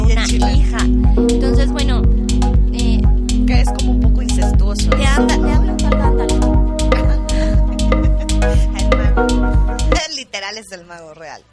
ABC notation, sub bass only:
X:1
M:4/4
L:1/8
Q:1/4=120
K:G#phr
V:1 name="Sub bass" clef=bass
z G,,, z G,,, z F,,, z G,,, | z G,,, z G,,, z F,,, z G,,, | z G,,, z G,,, z F,,, z G,,, | z G,,, z G,,, z F,,, z G,,, |
z G,,, z G,,, z F,,, z G,,, |]